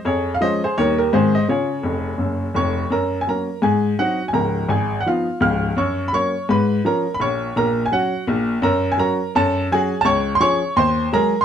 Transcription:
X:1
M:4/4
L:1/16
Q:"Swing" 1/4=168
K:Db
V:1 name="Upright piano"
[Ad]3 f [ce]2 [Ac]2 [Bd]2 [=GB]2 [Ac]2 [ce]2 | [Ad]12 [dd']4 | [K:F#] [Aa]3 g [Aa]4 [Gg]4 [Ff]3 g | [Aa]4 [Gg]3 f [Ee]4 [ee']4 |
[cc']3 b [cc']4 [Bb]4 [Aa]3 b | [cc']4 [Aa]3 g [Ff]4 z4 | [K:Gblyd] [Bb]3 a [Bb]4 [=A=a]4 [_A_a]3 =a | [dd']3 c' [dd']4 [cc']4 [Bb]3 c' |]
V:2 name="Upright piano" clef=bass
F,,4 [F,A,D]4 [E,,=G,B,E]4 [A,,E,A,CE]4 | [D,F]4 [F,,,F,,]4 [G,,,G,,]4 [F,,,F,,]4 | [K:F#] F,,4 [F,A,C]4 G,,4 [F,^B,D]4 | [C,,,C,,]4 G,,,4 [E,B,D]4 [C,,,C,,]4 |
F,,4 [F,A,C]4 G,,4 [E,C]4 | [A,,,A,,]4 [A,,,A,,]4 [F,C]4 [A,,,A,,]4 | [K:Gblyd] G,,4 [G,DG]4 G,,4 [G,DG]4 | D,,4 [F,DA]4 E,,4 [G,A,A]4 |]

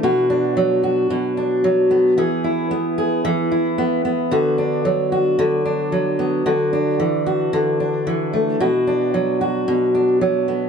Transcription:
X:1
M:4/4
L:1/8
Q:"Swing 16ths" 1/4=112
K:Bdor
V:1 name="Steel-string acoustic guitar"
[B,,F] D F, F B,, D F, B, | [E,G] E B, G E, E B, B, | [D,F] D F, F D, D F, B, | [D,F] D E, F D, D E, A, |
[B,,F] D F, F B,, D F, B, |]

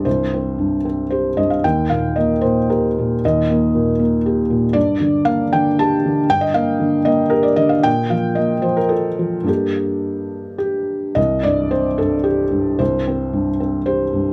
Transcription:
X:1
M:3/4
L:1/16
Q:1/4=114
K:Cdor
V:1 name="Felt piano"
c6 z2 c2 e f | g2 f2 e2 c2 B4 | e6 z6 | d4 f2 g2 a4 |
g e f4 e2 B d e f | g2 f2 e2 c B A4 | G8 G4 | e2 d2 c2 A2 G4 |
c6 z2 c4 |]
V:2 name="Felt piano" clef=bass
[C,,G,,]2 C2 G,,2 C2 G2 G,,2 | E,,2 B,,2 B,2 B,,2 G2 B,,2 | E,,2 B,2 B,,2 B,2 G2 B,,2 | G,,2 D,2 B,2 D,2 G2 D,2 |
G,,2 B,2 D,2 B,2 G2 D,2 | B,,2 F,2 B,2 F,2 F2 F,2 | [G,,B,DA]12 | C,,2 G,,2 C2 G,,4 G,,2 |
C,,2 C2 G,,2 C2 G2 G,,2 |]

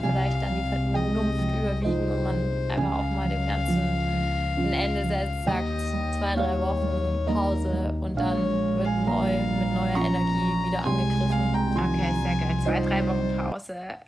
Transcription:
X:1
M:3/4
L:1/16
Q:1/4=67
K:Fm
V:1 name="Violin"
f4 e4 c4 | f12 | e4 d4 B2 z2 | d3 f f4 b4 |
a2 f g a4 c4 |]
V:2 name="Felt piano"
a4 g4 e4 | a12 | g4 f4 e2 z2 | f3 a b4 d'4 |
c'2 a b c'4 e4 |]
V:3 name="Felt piano"
C,,4 A,4 [EF]4 | D,,4 F,4 [DF]4 | E,,4 G,4 [B,E]4 | B,,,4 B,4 [DF]4 |
C,,4 F,4 [EF]4 |]
V:4 name="Cello" clef=bass
F,2 F,2 F,2 F,2 F,2 F,2 | F,2 F,2 F,2 F,2 F,2 F,2 | G,2 G,2 G,2 G,2 G,2 G,2 | A,4 G,4 F,4 |
A,4 E,2 F,2 G,4 |]
V:5 name="Double bass" clef=bass
C,,12 | D,,12 | E,,12 | B,,,12 |
C,,12 |]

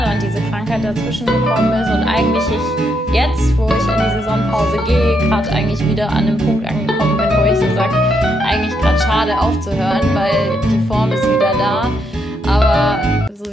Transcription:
X:1
M:4/4
L:1/8
Q:"Swing" 1/4=199
K:D
V:1 name="Pedal steel guitar"
a3 z4 z | B d e f2 B2 d | B6 z2 | c e f e2 c2 A |
d6 z2 | z4 z A c e | ^d F A c d e f g | ^g B d f g b z2 |
z c2 d =c ^c z2 | z =c2 d B d z2 | z3 e d f2 e |]
V:2 name="Steel-string acoustic guitar"
[C,E,A,CA] z [C,E,A,CA] z [C,E,A,CA] z [C,E,A,CA] z | [B,,F,A,DF] z [B,,F,A,DF] z [B,,F,A,DF] z [B,,F,A,DF] z | [E,B,D^G] z [E,B,DG] z [E,B,DG] z [E,B,DG] z | [E,G,CEA] z [E,G,CEA] z [E,G,CEA] z [E,G,CEA] z |
[D,F,A,CF] z [D,F,A,CF] z [D,F,A,CF] z [D,F,A,CF] z | [D,F,A,CF] z [D,F,A,CF] z [D,F,A,CF] z [D,F,A,CF] z | [B,,F,A,^DF] z [B,,F,A,DF] z [B,,F,A,DF] z [B,,F,A,DF] z | [E,B,D^G] z [E,B,DG] z [E,B,DG] z [E,B,DG] z |
[C,E,A,CA] z [C,E,A,CA] z [C,E,A,CA] z [C,E,A,CA] z | [B,,F,A,DF] z [B,,F,A,DF] z [B,,F,A,DF] z [B,,F,A,DF] z | [E,B,D^G] z [E,B,DG] z [E,B,DG] z [E,B,DG] z |]
V:3 name="Upright bass" clef=bass
A,,,4 E,,,4 | B,,,4 C,,2 D,,2 | E,,4 C,,2 B,,,2 | A,,,4 B,,,2 C,,2 |
D,,4 A,,,4 | D,,2 E,,2 F,, z C,,2 | B,,,2 A,,,2 B,,,2 ^D,,2 | E,,2 C,,2 D,,2 E,,2 |
A,, z F,, z G,,2 A,,2 | B,,2 G,,2 F,,2 D,, z | E,,2 =C,,2 B,,, z ^G,,,2 |]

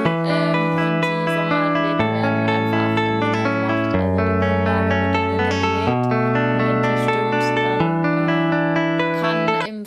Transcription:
X:1
M:4/4
L:1/16
Q:1/4=124
K:F#phr
V:1 name="Clean electric guitar"
[E,B]2 D2 B2 E2 B2 E2 D2 E2 | [A,,A]2 C2 A2 E2 A2 D E C2 E2 | F,,2 A,2 C2 A,2 C2 A2 B, C A2 | B,,2 A,2 D2 A,2 D2 A2 D2 A2 |
E,2 D2 E2 D2 E2 B2 E2 A B |]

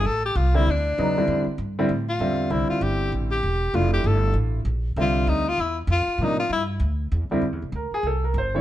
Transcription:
X:1
M:4/4
L:1/8
Q:"Swing" 1/4=195
K:F
V:1 name="Tenor saxophone"
A G F E D4- | D2 z3 F3 | E F G2 z G3 | F G A2 z4 |
F2 _E F =E z F2 | _E F =E z4 z | z8 |]
V:2 name="Grand piano"
z3 [D,G,CE] z2 [_D,_G,=B,_E] [=D,=G,C=E]- | [D,G,CE] z2 [D,G,CE] z2 [D,G,Ce]2 | [D,G,CE]4- [D,G,CE] z3 | [A,DEF]4- [A,DEF] z3 |
[D,G,Ce]3 z4 z | [C,F,B,D] z6 [F,,D,G,CE] | z2 B _A =A B c [D,G,CE_d] |]
V:3 name="Upright bass" clef=bass
A,,,2 C,,2 D,,2 E,,2 | F,, z G,,2 A,,2 E,,2 | C,, z G,,,2 A,,,2 E,,,2 | F,,,2 G,,,2 A,,,2 B,,,2 |
C,,2 D,,2 E,,2 F,, z | A,,2 G,,2 D,,2 E,, z | (3F,, E,, C,, D,, z C,,2 G,,,2 |]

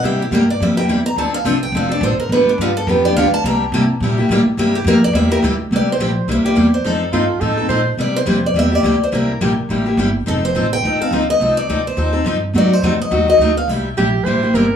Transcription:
X:1
M:4/4
L:1/16
Q:"Swing" 1/4=211
K:Cmix
V:1 name="Steel-string acoustic guitar"
e2 G2 B2 d2 e2 g2 z2 b2 | a2 f2 e2 g2 f2 d2 c2 B2 | =B2 D2 F2 A2 B2 d2 f2 a2 | b12 z4 |
e2 G2 B2 d2 e2 B2 z4 | d2 c6 e2 d4 c2 | A8 z8 | d2 c4 d2 e2 d4 c2 |
B8 z8 | A2 c4 g4 f4 _e2- | _e2 d4 c4 z6 | d2 c4 ^d4 d4 f2 |
e8 z8 |]
V:2 name="Soprano saxophone"
z16 | z16 | z16 | z16 |
z16 | z16 | z4 F4 A4 c3 z | z16 |
z16 | z16 | z16 | z16 |
z4 G4 c4 B3 z |]
V:3 name="Steel-string acoustic guitar"
[C,G,B,EG]2 z2 [C,G,B,EG]2 z2 [C,G,B,EG]2 [B,EG]2 [C,G,B,EG]2 z2 | [D,F,CDA]2 z2 [D,F,CDA]2 z2 [D,F,CDA]2 [CDA]2 [D,F,CDA]2 z2 | [D,F,=B,DG]2 z2 [D,F,B,DG]2 z2 [D,F,B,DG]2 [B,DG]2 [D,F,B,DG]2 z2 | [C,G,B,EG]2 z2 [C,G,B,EG]2 z2 [C,G,B,EG]2 [B,EG]2 [C,G,B,EG]2 z2 |
[C,G,B,EG]2 z2 [C,G,B,EG]2 z2 [C,G,B,EG]2 [B,EG]2 [C,G,B,EG]2 z2 | [C,G,B,EG]2 z2 [C,G,B,EG]2 z2 [C,G,B,EG]2 [B,EG]2 [C,G,B,EG]2 z2 | [F,C_EA]2 z2 [F,CEA]2 z2 [F,CEA]2 [CEA]2 [F,CEA]2 z2 | [C,G,B,EG]2 z2 [C,G,B,EG]2 z2 [C,G,B,EG]2 [B,EG]2 [C,G,B,EG]2 z2 |
[C,G,B,EG]2 z2 [C,G,B,EG]2 z2 [C,G,B,EG]2 [B,EG]2 [C,G,B,EG]2 z2 | [F,C_EA]2 z2 [F,CEA]2 z2 [F,CEA]2 [CEA]2 [F,CEA]2 z2 | [F,C_EA]2 z2 [F,CEA]2 z2 [F,CEA]2 [CEA]2 [F,CEA]2 z2 | [C,^F,A,^D^F]2 z2 [C,F,A,DF]2 z2 [C,F,A,DF]2 [A,DF]2 [C,F,A,DF]2 z2 |
[C,G,B,EG]2 z2 [C,G,B,EG]2 z2 [C,G,B,EG]2 [B,EG]2 [C,G,B,EG]2 z2 |]
V:4 name="Upright bass" clef=bass
C,4 G,,4 F,,4 E,,4 | D,,4 C,,4 F,,,4 A,,,2 z2 | G,,,2 z2 G,,4 F,,4 D,,2 z2 | C,,4 C,4 B,,4 A,,2 z2 |
G,,4 F,,4 E,,4 D,,4 | C,,4 B,,,4 C,,2 z2 E,,4 | F,,4 G,,4 A,,4 B,,4 | C,4 F,,4 E,,4 D,,4 |
C,,4 B,,,2 z2 A,,,4 G,,,4 | F,,,4 A,,,4 D,,2 z2 _D,,4 | C,,4 D,,4 _E,,4 G,,4 | ^F,,4 =F,,2 z2 ^D,,4 =D,,4 |
C,,4 B,,,4 A,,,4 G,,,4 |]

